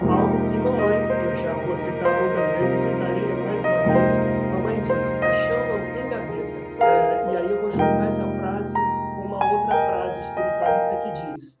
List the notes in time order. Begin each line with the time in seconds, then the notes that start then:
Already playing: A#4
0.01 F2 C3 G#3
0.06 F3 A#3 D#4 G4
0.12 G4
0.79 D#5
1.10 C5
2.05 C5
2.37 D#5
2.60 C3 G3 C4 F4
3.64 D#5
3.84 F2 C3 G#3 A#3
3.89 D#4 F4 G5
3.95 C5
4.90 C5
5.22 D#5
6.29 G#4
6.79 A#4 F5
6.83 G#4
7.28 C5
7.73 F2 C3 G#3 A#3 D#4
7.78 G3 A#4 D#5 G5
8.75 A#5
9.41 G#5
9.71 A#4 D#5 G5
10.37 D#5
10.62 F5 G5
10.68 A#4 D#5